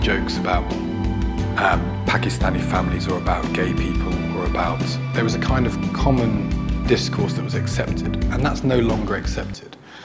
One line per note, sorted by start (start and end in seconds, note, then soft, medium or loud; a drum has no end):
0.00 0.18 D2 medium
0.00 0.60 F#3 medium
0.00 0.22 F#3 medium
0.00 0.60 A3 medium
0.00 0.60 B3 medium
0.00 0.23 B3 medium
0.00 0.23 D4 medium
0.00 0.60 E4 medium
0.00 2.36 A4 medium
0.00 0.23 A4 medium
0.00 2.39 G5 medium
0.00 2.37 B5 medium
0.00 kick loud
0.00 hi-hat pedal medium
0.00 ride medium
0.00 muted conga soft
0.19 0.34 D2 medium
0.36 muted clean electric guitar stroke soft
0.36 hi-hat pedal medium
0.36 ride medium
0.36 high conga medium
0.53 0.84 F#1 medium
0.53 0.69 B3 soft
0.53 0.69 D4 soft
0.53 0.69 A4 medium
0.53 kick medium
0.69 1.86 F#3 medium
0.69 1.86 A3 medium
0.69 1.86 B3 medium
0.69 1.86 E4 medium
0.69 muted clean electric guitar stroke soft
0.69 snare loud
0.69 hi-hat pedal medium
0.69 ride medium
0.87 1.19 G2 medium
0.87 muted clean electric guitar stroke soft
1.04 muted clean electric guitar stroke soft
1.04 kick medium
1.04 hi-hat pedal medium
1.04 ride medium
1.04 muted conga soft
1.22 muted clean electric guitar stroke soft
1.22 kick medium
1.22 ride medium
1.38 2.07 G2 medium
1.38 1.56 F#3 medium
1.38 1.55 B3 medium
1.38 1.55 D4 medium
1.38 1.55 A4 medium
1.38 hi-hat pedal medium
1.38 ride medium
1.38 muted conga soft
1.38 low conga medium
1.56 muted clean electric guitar stroke soft
1.72 1.93 F#3 medium
1.72 1.94 B3 medium
1.72 1.94 D4 medium
1.72 1.94 A4 medium
1.72 kick medium
1.72 hi-hat pedal medium
1.72 ride medium
1.72 muted conga soft
1.72 high conga medium
1.72 low conga medium
2.06 2.37 B1 medium
2.06 2.24 F#3 medium
2.06 2.24 B3 medium
2.06 2.24 D4 medium
2.06 2.24 A4 medium
2.06 snare loud
2.06 hi-hat pedal medium
2.06 ride medium
2.25 muted clean electric guitar stroke soft
2.40 2.72 C2 medium
2.40 3.28 E3 medium
2.40 3.28 G3 medium
2.40 3.28 B3 medium
2.40 3.28 D4 medium
2.40 8.19 B4 medium
2.40 8.19 E5 medium
2.40 8.19 D6 medium
2.40 muted clean electric guitar stroke soft
2.40 kick medium
2.40 hi-hat pedal medium
2.40 ride medium
2.40 high conga medium
2.58 2.75 B3 medium
2.58 2.75 D4 soft
2.58 2.75 G4 medium
2.58 ride medium
2.74 2.91 C2 loud
2.74 2.96 E3 medium
2.74 2.96 B3 medium
2.74 2.96 D4 medium
2.74 2.97 G4 medium
2.74 hi-hat pedal medium
2.74 ride medium
2.74 muted conga soft
2.92 3.27 G2 medium
3.09 muted clean electric guitar stroke soft
3.09 snare soft
3.09 hi-hat pedal medium
3.09 ride medium
3.09 high conga medium
3.27 3.58 A2 medium
3.27 3.42 B3 soft
3.27 3.42 D4 soft
3.27 3.42 G4 medium
3.27 kick medium
3.27 ride medium
3.43 4.59 E3 medium
3.43 4.59 G3 medium
3.43 4.60 B3 medium
3.43 4.60 E4 medium
3.43 snare loud
3.43 hi-hat pedal medium
3.43 ride medium
3.60 3.76 C2 medium
3.60 muted clean electric guitar stroke soft
3.77 muted clean electric guitar stroke soft
3.77 kick medium
3.77 hi-hat pedal medium
3.77 ride medium
3.77 muted conga soft
3.95 muted upright bass stroke soft
3.95 muted clean electric guitar stroke medium
3.95 kick medium
3.95 snare soft
3.95 ride medium
4.11 4.28 E2 medium
4.11 4.29 E3 medium
4.11 4.29 B3 medium
4.11 4.29 D4 medium
4.11 4.28 G4 medium
4.11 hi-hat pedal medium
4.11 ride medium
4.11 muted conga soft
4.29 muted clean electric guitar stroke soft
4.46 4.67 E3 medium
4.46 4.67 B3 medium
4.46 4.67 D4 medium
4.46 4.68 G4 medium
4.46 muted upright bass stroke soft
4.46 kick medium
4.46 hi-hat pedal medium
4.46 ride medium
4.46 muted conga soft
4.63 5.28 C3 medium
4.63 snare soft
4.63 ride medium
4.79 4.97 E3 medium
4.79 4.97 B3 medium
4.79 4.97 D4 medium
4.79 4.96 G4 medium
4.79 snare medium
4.79 hi-hat pedal medium
4.79 ride medium
4.79 high conga medium
4.98 muted clean electric guitar stroke soft
5.14 5.43 E3 medium
5.14 5.43 G3 medium
5.14 5.43 B3 medium
5.14 5.44 E4 medium
5.14 muted clean electric guitar stroke soft
5.14 hi-hat pedal medium
5.14 ride medium
5.14 high conga medium
5.31 5.47 C2 medium
5.31 5.47 B3 soft
5.31 5.47 D4 medium
5.31 5.47 G4 medium
5.48 5.64 G2 medium
5.48 5.69 E3 medium
5.48 6.07 E3 medium
5.48 6.07 G3 medium
5.48 5.69 B3 medium
5.48 6.07 B3 medium
5.48 5.69 D4 medium
5.48 6.07 D4 medium
5.48 5.69 G4 medium
5.48 kick loud
5.48 hi-hat pedal medium
5.48 ride medium
5.48 muted conga soft
5.66 5.81 G2 medium
5.82 muted clean electric guitar stroke soft
5.82 snare soft
5.82 hi-hat pedal medium
5.82 ride medium
5.82 high conga medium
5.99 6.31 B1 medium
5.99 6.15 B3 soft
5.99 6.15 D4 soft
5.99 6.16 G4 medium
5.99 kick medium
6.16 7.33 E3 medium
6.16 7.33 G3 medium
6.16 7.34 B3 medium
6.16 7.34 D4 medium
6.16 muted clean electric guitar stroke soft
6.16 snare loud
6.16 hi-hat pedal medium
6.16 ride medium
6.34 6.65 C3 medium
6.34 muted clean electric guitar stroke soft
6.51 muted clean electric guitar stroke soft
6.51 kick medium
6.51 hi-hat pedal medium
6.51 ride medium
6.51 muted conga soft
6.68 muted clean electric guitar stroke soft
6.68 kick medium
6.68 snare soft
6.68 ride medium
6.84 7.53 C3 medium
6.84 7.02 E3 medium
6.84 7.01 B3 medium
6.84 7.01 D4 medium
6.84 7.00 G4 medium
6.84 snare medium
6.84 hi-hat pedal medium
6.84 muted conga soft
6.84 low conga medium
7.02 muted clean electric guitar stroke soft
7.18 7.40 E3 medium
7.18 7.40 B3 medium
7.18 7.40 D4 medium
7.18 7.40 G4 medium
7.18 hi-hat pedal medium
7.18 high tom medium
7.18 muted conga soft
7.18 high conga medium
7.18 low conga medium
7.37 high tom medium
7.53 7.69 G2 medium
7.53 7.71 E3 medium
7.53 7.70 B3 medium
7.53 7.70 D4 medium
7.53 7.69 G4 medium
7.53 hi-hat pedal medium
7.53 mid tom medium
7.71 7.86 B1 medium
7.71 muted clean electric guitar stroke soft
7.87 8.03 A1 medium
7.87 8.16 E3 medium
7.87 8.17 G3 medium
7.87 8.17 B3 medium
7.87 8.17 E4 medium
7.87 muted clean electric guitar stroke soft
7.87 floor tom medium
7.87 hi-hat pedal medium
7.87 high conga medium
8.05 8.20 G1 medium
8.05 8.22 B3 soft
8.05 8.22 D4 medium
8.05 8.22 G4 medium
8.05 floor tom medium
8.21 8.53 G1 medium
8.21 9.38 F#3 medium
8.21 9.38 A3 medium
8.21 9.38 B3 medium
8.21 9.38 D4 medium
8.21 kick medium
8.21 hi-hat pedal medium
8.21 ride medium
8.21 muted conga soft
8.39 ride soft
8.55 hi-hat pedal medium
8.55 muted conga soft
8.73 9.05 G1 medium
8.73 ride medium
8.89 snare medium
8.89 hi-hat pedal medium
8.89 ride medium
8.89 high conga medium
9.08 ride medium
9.24 9.54 G2 medium
9.24 kick medium
9.24 hi-hat pedal medium
9.42 ride medium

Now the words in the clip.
jokes about um, Pakistani families or about gay people or about, there was a kind of common discourse that was accepted, and that's no longer accepted.